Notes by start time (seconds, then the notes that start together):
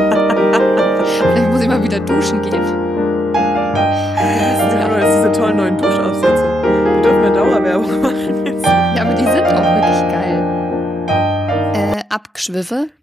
Already playing: G3 A#4 D#5
0.00 A#3 D#4
0.15 A#4 D5
0.36 G3 A#3 D#4 G4 A#4
0.59 G#4 C5
0.79 G3 A#3 A#4 D5
0.83 D#4
1.01 G4 A#4
1.21 F2 G#4 C5
1.69 G#3 A#3 D4
2.09 G#3 D4 G4 A#4
2.14 A#3
2.52 G#3 A#3 D4 F4 A#4
2.96 G#3 A#3 D4
3.34 G#3 A#3 D4 F5 G#5
3.55 D5 F5
3.73 G2 D#5 G5
4.17 G3 A#3 F5 G#5
4.21 D#4
4.39 D#5 G5
4.59 G3 A#3 D#4 D5 F5
5.01 G3 A#3 D#4 A#4 D#5
5.46 G3 A#3 D#4
5.83 G3 A#3 D#4 A#4 D5
6.23 D#2 G#4 C5
6.63 G3 A#3 D#4 G4 A#4
6.85 F4 G#4
7.04 G3 A#3 G4 A#4
7.08 D#4
7.41 G4 G#4
7.45 G3 A#3 D#4
7.87 G3 A#3 D#4
8.27 G3 A#3 D#4
8.64 F2 D5 G5
9.04 F3 A#3 D4 D5 F5
9.26 C5 D#5
9.45 F3 A#3 D4 D5 F5
9.63 D#5 G5
9.83 F3 A#3 F5 G#5
9.87 D4
10.29 F3 A#3 D4
10.70 F3 A#3 D4
11.08 G2 D#5 G5
11.48 D#3 A#3 D#4 D5 F5